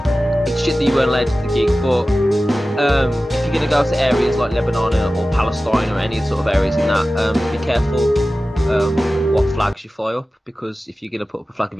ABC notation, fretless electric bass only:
X:1
M:4/4
L:1/8
Q:"Swing 16ths" 1/4=74
K:Bbmix
V:1 name="Fretless electric bass" clef=bass
B,,,3 A,,, F,, A,,2 =A,,, | B,,,3 B,,, F,, E,, B,,, D,, | E,,3 D,, B,,, E,,2 G,,, |]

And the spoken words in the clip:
it's shit that you weren't allowed to the gig, but um, if you're gonna go to areas like Lebanon or, or Palestine or any sort of areas in that, um, be careful um, what flags you fly up because if you're gonna put up a flag of